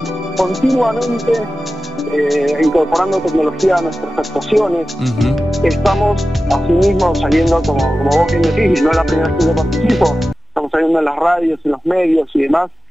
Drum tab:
HH |----------------|----------------|x--xx--xx--xxx-x|x--xx--xx--xxx-x|
SH |x-xxx-xxx-xxx-xx|x-xxx-xxx-xxx-xx|x-xxx-xxx-xxx-xx|x-xxx-xxx-xxx-xx|
SD |----------------|----------------|----o--------o--|----o--------o--|
T2 |----------------|----------------|-o-----o-----o--|---o-----o-----o|
BD |----------------|----------------|o------o--o---o-|o------o---o----|